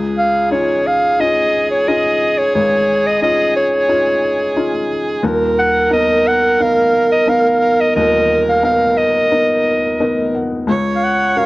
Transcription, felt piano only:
Already playing: C#2
0.51 C#4 D#4 F4
1.20 C#4 D#4 F4
1.88 C#4 D#4 F4
2.55 G#1
3.22 C#4 D#4 F4
3.89 C#4 D#4 F4
4.56 C#4 D#4 F4
5.23 D#1 D#2
5.90 B3 D#4 A#4
6.60 B3 D#4 A#4
7.27 B3 D#4 A#4
7.96 D#1 D#2
8.63 B3 D#4 A#4
9.31 B3 D#4 A#4
10.00 B3 D#4 A#4 D#5
10.35 F#5
10.67 C#2
11.36 C#4 F#4 A#4

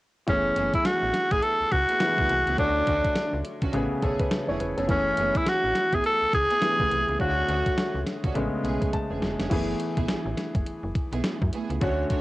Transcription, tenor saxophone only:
0.29 C#4
0.74 E4
0.86 F#4
1.32 G#4
1.43 A4
1.72 F#4
2.59 D4
4.90 C#4
5.37 E4
5.48 F#4
5.95 G#4
6.06 A4
6.34 G#4
7.21 F#4

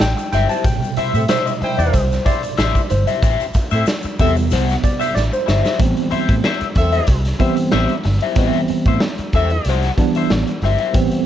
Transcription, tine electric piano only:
0.01 G5
0.33 G5
0.49 A5
0.64 B2 C3 G3 G5
0.97 E5
1.15 E5
1.30 C5
1.46 D#5
1.79 D5
1.93 C5
2.26 D5
2.90 C5
4.19 C3 G3 B3
4.84 D5
5.01 E5
5.15 D5
5.33 C5
5.79 E3 G3 B3 C4
7.39 E3 G3 B3 C4
8.36 E3 G3 B3 C4
9.97 E3 G3 B3 D4
10.93 E3 G3 B3 C4

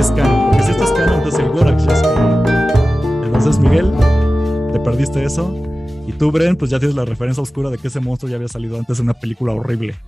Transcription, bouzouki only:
Already playing: D#5
0.25 G4
0.53 A4
0.59 G4
0.66 A4
0.82 A#4
0.95 C5
1.08 D5
1.90 F5
2.04 D#5
2.47 G4
2.69 D#5
2.75 D5
4.01 D5

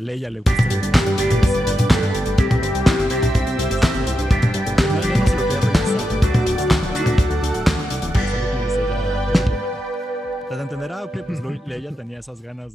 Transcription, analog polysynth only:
0.95 G4
1.43 B4
1.91 A4
2.39 G4
2.63 G4
4.79 G4
5.27 B4
5.75 A4
6.11 G4
6.23 F#4
8.15 B4

